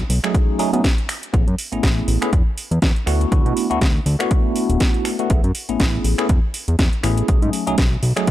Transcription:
0.09 B1, open hi-hat
0.23 F#3 A3 C#4 D#4 G#4, finger snap, closed hi-hat
0.34 kick, closed hi-hat
0.59 F#3 A3 C#4 D#4 G#4, open hi-hat
0.73 B2 F#3 A3 C#4 D#4 G#4, closed hi-hat
0.84 kick, snare, closed hi-hat
0.98 closed hi-hat
1.09 finger snap, open hi-hat
1.23 closed hi-hat
1.33 A1 A3 B3 C#4 E4 G#4, kick, closed hi-hat
1.47 F#2, closed hi-hat
1.58 open hi-hat
1.72 A1 A3 B3 C#4 E4 G#4, closed hi-hat
1.83 A1, kick, snare, closed hi-hat
2.08 A1, open hi-hat
2.21 A3 B3 C#4 E4 G#4, finger snap, closed hi-hat
2.33 E2, kick, closed hi-hat
2.58 open hi-hat
2.71 E2, closed hi-hat
2.82 E2, kick, snare, closed hi-hat
2.96 closed hi-hat
3.06 D2 A3 B3 D4 E4 F#4, finger snap, open hi-hat
3.21 closed hi-hat
3.31 D2 A3 B3 D4 E4 F#4, kick, closed hi-hat
3.46 B2, closed hi-hat
3.57 open hi-hat
3.70 D2 A3 B3 D4 E4 F#4, closed hi-hat
3.81 D2, kick, snare, closed hi-hat
4.06 D2, open hi-hat
4.19 A3 B3 D4 E4 F#4, finger snap, closed hi-hat
4.31 kick, closed hi-hat
4.56 open hi-hat
4.70 D1, closed hi-hat
4.80 kick, snare, closed hi-hat
4.94 closed hi-hat
5.05 finger snap, open hi-hat
5.19 A3 B3 D4 E4 F#4, closed hi-hat
5.30 A1 A3 E4, kick, closed hi-hat
5.44 F#2, closed hi-hat
5.55 open hi-hat
5.69 A1 A3 B3 C#4 E4 G#4, closed hi-hat
5.80 A1, kick, snare, closed hi-hat
6.04 A1, open hi-hat
6.18 A3 B3 C#4 E4 G#4, finger snap, closed hi-hat
6.29 E2, kick, closed hi-hat
6.54 open hi-hat
6.68 E2, closed hi-hat
6.79 E2, kick, snare, closed hi-hat
6.93 closed hi-hat
7.03 A1 A3 B3 C#4 E4 G#4, finger snap, open hi-hat
7.18 closed hi-hat
7.28 B1 F#3 A3 C#4 D#4 G#4, kick, closed hi-hat
7.42 G#2, closed hi-hat
7.53 open hi-hat
7.67 B1 F#3 A3 C#4 D#4 G#4, closed hi-hat
7.78 B1, kick, snare, closed hi-hat
8.03 B1, open hi-hat
8.16 F#3 A3 C#4 D#4 G#4, finger snap, closed hi-hat
8.27 closed hi-hat

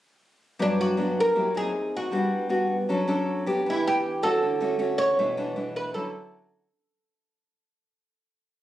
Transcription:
0.59 G2 F#3 B3 D4
0.81 F#4
0.97 F#3 B3 D4
1.20 A#4
1.35 F#3 A#3 E4 G4
1.55 C4 D#4 G#4
1.97 F#4
2.11 G3 B3 D4 F#4
2.49 B3 D4 F#4
2.89 F#3 C#4 D4 A4
3.08 C#4 D4 A4
3.46 B3 D4 G4
3.66 E3 E4
3.88 G4
4.23 A3 C#4 F#4 A4
4.43 D3
4.61 A3 C#4 F#4
4.79 A3 C#4 F#4
4.98 C#5
5.19 B2 E3 A3 D4
5.37 E3 A3 D4
5.56 E3 A3 D4
5.76 B4
5.94 D3 F#3 C#4 E4 A4

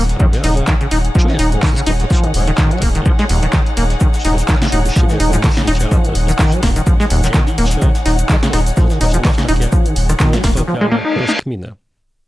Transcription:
Already playing: D#1 D#4 G#4 C#5 F#5
0.09 snare, closed hi-hat
0.20 D#3, kick, shaker
0.33 snare, closed hi-hat
0.44 D#1 D#4, snare, open hi-hat, shaker
0.57 closed hi-hat
0.67 D#3, kick, snare, clap, shaker
0.81 C#3, closed hi-hat
0.91 D#1 D#4, snare, open hi-hat, shaker
1.05 closed hi-hat
1.15 F3, kick, shaker
1.28 D#3, snare
1.39 D#1 D#4, open hi-hat, shaker
1.52 closed hi-hat
1.63 D#3, kick, snare, clap, open hi-hat
1.76 C#3
1.86 D#1 D#4, open hi-hat, shaker
2.00 snare, closed hi-hat
2.10 F3, kick, shaker
2.24 D#3, closed hi-hat
2.34 D#1, open hi-hat, shaker
2.47 D#3, closed hi-hat
2.58 D#3, kick, snare, clap, shaker
2.71 F#3, closed hi-hat
2.82 D#1 A#3, kick, open hi-hat, shaker
2.95 D#3, closed hi-hat
3.06 F3, kick, shaker
3.19 G#3, snare, closed hi-hat
3.29 D#1 D#2, open hi-hat, shaker
3.43 D#3, closed hi-hat
3.53 D#3, kick, snare, clap, shaker
3.66 closed hi-hat
3.77 D#1 A#3, open hi-hat, shaker
3.90 snare, closed hi-hat
4.00 D#3, kick, shaker
4.14 snare, closed hi-hat, shaker
4.25 D#1 D#4, snare, open hi-hat, shaker
4.38 closed hi-hat, shaker
4.48 D#3, kick, snare, clap, shaker
4.62 C#3, snare, closed hi-hat, shaker
4.72 D#1 D#4, open hi-hat, shaker
4.86 closed hi-hat, shaker
4.96 F3, kick, shaker
5.09 D#3, snare, shaker
5.20 D#1 D#4, open hi-hat, shaker
5.33 F3, closed hi-hat, shaker
5.44 D#3, kick, snare, clap, open hi-hat, shaker
5.57 C#3, snare, shaker
5.67 D#1 D#4, open hi-hat, shaker
5.80 snare, closed hi-hat, shaker
5.91 F3, kick, shaker
6.04 D#3, closed hi-hat, shaker
6.15 D#1, open hi-hat, shaker
6.28 D#3, closed hi-hat, shaker
6.39 D#3, kick, snare, clap, shaker
6.52 F#3, closed hi-hat, shaker
6.63 D#1 A#3, kick, cross-stick, snare, open hi-hat, shaker
6.76 D#3, closed hi-hat, shaker
6.87 F3, kick, shaker
7.00 G#3, snare, shaker
7.10 D#1 D#2, open hi-hat, shaker
7.23 D#3, closed hi-hat, shaker
7.34 D#3, kick, snare, clap, shaker
7.47 closed hi-hat, shaker
7.58 D#1 A#3, open hi-hat, shaker
7.71 snare, closed hi-hat, shaker
7.82 D#3, kick, shaker
7.95 snare, closed hi-hat, shaker
8.06 D#1 D#4, snare, open hi-hat, shaker
8.19 closed hi-hat, shaker
8.29 D#3, kick, snare, clap, shaker
8.43 C#3, snare, closed hi-hat, shaker
8.53 D#1 D#4, cross-stick, snare, open hi-hat, shaker
8.66 closed hi-hat, shaker
8.76 F3, kick, shaker
8.90 D#3, snare, shaker
9.01 D#1 D#4, open hi-hat, shaker
9.14 F3, closed hi-hat, shaker
9.25 D#3, kick, snare, clap, open hi-hat, shaker
9.38 C#3, snare, shaker
9.48 D#1 D#4, open hi-hat, shaker
9.62 snare, closed hi-hat, shaker
9.72 F3, kick, shaker
9.85 D#3, closed hi-hat, shaker
9.96 D#1, open hi-hat, shaker
10.09 D#3, cross-stick, closed hi-hat, shaker
10.20 D#3, kick, snare, clap, shaker
10.33 F#3, snare, closed hi-hat, shaker
10.44 D#1 A#3, kick, cross-stick, snare, open hi-hat, shaker
10.57 D#3, closed hi-hat, shaker
10.68 F3, reverse cymbal
10.81 G#3
10.91 A#3
11.05 D#4
11.15 D#3
11.28 D#4, snare

